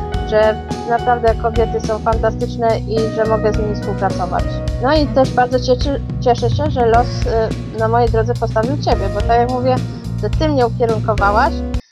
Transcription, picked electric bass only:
0, 0, Header, 1, 2, 480
1, 0, Start_track
1, 0, Tempo, 566038
1, 121, Time_signature, 4, 2, 24, 8
1, 10006, End_track
2, 0, Start_track
2, 0, Title_t, "Picked electric bass"
2, 0, Program_c, 0, 34
2, 120, Note_on_c, 0, 39, 97
2, 318, Note_off_c, 0, 39, 0
2, 359, Note_on_c, 0, 39, 77
2, 656, Note_off_c, 0, 39, 0
2, 841, Note_on_c, 0, 39, 83
2, 1039, Note_off_c, 0, 39, 0
2, 1082, Note_on_c, 0, 39, 105
2, 1280, Note_off_c, 0, 39, 0
2, 1321, Note_on_c, 0, 39, 86
2, 1519, Note_off_c, 0, 39, 0
2, 1563, Note_on_c, 0, 39, 83
2, 1760, Note_off_c, 0, 39, 0
2, 1803, Note_on_c, 0, 35, 77
2, 2198, Note_off_c, 0, 35, 0
2, 2283, Note_on_c, 0, 35, 87
2, 2579, Note_off_c, 0, 35, 0
2, 2760, Note_on_c, 0, 35, 85
2, 2959, Note_off_c, 0, 35, 0
2, 3004, Note_on_c, 0, 35, 87
2, 3202, Note_off_c, 0, 35, 0
2, 3243, Note_on_c, 0, 35, 98
2, 3441, Note_off_c, 0, 35, 0
2, 3482, Note_on_c, 0, 35, 93
2, 3680, Note_off_c, 0, 35, 0
2, 3724, Note_on_c, 0, 35, 89
2, 3922, Note_off_c, 0, 35, 0
2, 3965, Note_on_c, 0, 35, 92
2, 4162, Note_off_c, 0, 35, 0
2, 4202, Note_on_c, 0, 35, 75
2, 4499, Note_off_c, 0, 35, 0
2, 4682, Note_on_c, 0, 35, 79
2, 4881, Note_off_c, 0, 35, 0
2, 4927, Note_on_c, 0, 35, 95
2, 5123, Note_off_c, 0, 35, 0
2, 5165, Note_on_c, 0, 35, 87
2, 5362, Note_off_c, 0, 35, 0
2, 5406, Note_on_c, 0, 35, 83
2, 5602, Note_off_c, 0, 35, 0
2, 5643, Note_on_c, 0, 35, 73
2, 5841, Note_off_c, 0, 35, 0
2, 5885, Note_on_c, 0, 34, 87
2, 6082, Note_off_c, 0, 34, 0
2, 6240, Note_on_c, 0, 34, 90
2, 6439, Note_off_c, 0, 34, 0
2, 6603, Note_on_c, 0, 34, 88
2, 6800, Note_off_c, 0, 34, 0
2, 6845, Note_on_c, 0, 34, 94
2, 7041, Note_off_c, 0, 34, 0
2, 7083, Note_on_c, 0, 35, 83
2, 7280, Note_off_c, 0, 35, 0
2, 7321, Note_on_c, 0, 34, 86
2, 7519, Note_off_c, 0, 34, 0
2, 7562, Note_on_c, 0, 32, 78
2, 7759, Note_off_c, 0, 32, 0
2, 7802, Note_on_c, 0, 34, 100
2, 7999, Note_off_c, 0, 34, 0
2, 8158, Note_on_c, 0, 34, 86
2, 8356, Note_off_c, 0, 34, 0
2, 8520, Note_on_c, 0, 34, 87
2, 8717, Note_off_c, 0, 34, 0
2, 8760, Note_on_c, 0, 34, 98
2, 8957, Note_off_c, 0, 34, 0
2, 8998, Note_on_c, 0, 35, 96
2, 9196, Note_off_c, 0, 35, 0
2, 9236, Note_on_c, 0, 34, 88
2, 9434, Note_off_c, 0, 34, 0
2, 9478, Note_on_c, 0, 37, 94
2, 9871, Note_off_c, 0, 37, 0
2, 10006, End_track
0, 0, End_of_file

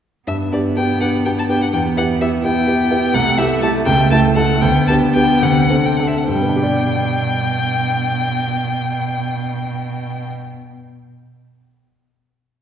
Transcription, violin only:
0, 0, Header, 1, 2, 480
1, 0, Start_track
1, 0, Key_signature, 1, "major"
1, 0, Tempo, 486224
1, 278, Time_signature, 6, 3, 24, 8
1, 1716, Tempo, 471328
1, 3636, Tempo, 497925
1, 4596, Tempo, 551978
1, 11546, End_track
2, 0, Start_track
2, 0, Title_t, "Violin"
2, 0, Program_c, 0, 40
2, 271, Note_on_c, 0, 76, 68
2, 350, Note_off_c, 0, 76, 0
2, 519, Note_on_c, 0, 74, 53
2, 598, Note_off_c, 0, 74, 0
2, 760, Note_on_c, 0, 79, 72
2, 994, Note_off_c, 0, 79, 0
2, 1000, Note_on_c, 0, 78, 64
2, 1079, Note_off_c, 0, 78, 0
2, 1239, Note_on_c, 0, 79, 69
2, 1287, Note_off_c, 0, 79, 0
2, 1369, Note_on_c, 0, 81, 69
2, 1415, Note_off_c, 0, 81, 0
2, 1480, Note_on_c, 0, 79, 73
2, 1596, Note_off_c, 0, 79, 0
2, 1604, Note_on_c, 0, 78, 65
2, 1650, Note_off_c, 0, 78, 0
2, 1711, Note_on_c, 0, 79, 77
2, 1792, Note_off_c, 0, 79, 0
2, 1957, Note_on_c, 0, 78, 78
2, 2038, Note_off_c, 0, 78, 0
2, 2198, Note_on_c, 0, 76, 74
2, 2279, Note_off_c, 0, 76, 0
2, 2433, Note_on_c, 0, 79, 87
2, 3148, Note_on_c, 0, 78, 105
2, 3163, Note_off_c, 0, 79, 0
2, 3388, Note_on_c, 0, 76, 85
2, 3403, Note_off_c, 0, 78, 0
2, 3630, Note_off_c, 0, 76, 0
2, 3636, Note_on_c, 0, 81, 88
2, 3713, Note_off_c, 0, 81, 0
2, 3863, Note_on_c, 0, 79, 100
2, 4098, Note_off_c, 0, 79, 0
2, 4106, Note_on_c, 0, 81, 101
2, 4183, Note_off_c, 0, 81, 0
2, 4347, Note_on_c, 0, 78, 93
2, 4590, Note_on_c, 0, 79, 95
2, 4604, Note_off_c, 0, 78, 0
2, 4814, Note_off_c, 0, 79, 0
2, 4819, Note_on_c, 0, 81, 93
2, 4889, Note_off_c, 0, 81, 0
2, 5056, Note_on_c, 0, 79, 91
2, 5299, Note_on_c, 0, 78, 87
2, 5312, Note_off_c, 0, 79, 0
2, 5671, Note_on_c, 0, 79, 72
2, 5684, Note_off_c, 0, 78, 0
2, 5768, Note_on_c, 0, 78, 71
2, 5781, Note_off_c, 0, 79, 0
2, 5860, Note_on_c, 0, 76, 59
2, 5874, Note_off_c, 0, 78, 0
2, 5954, Note_on_c, 0, 78, 57
2, 5967, Note_off_c, 0, 76, 0
2, 6041, Note_off_c, 0, 78, 0
2, 6046, Note_on_c, 0, 79, 84
2, 9529, Note_off_c, 0, 79, 0
2, 11546, End_track
0, 0, End_of_file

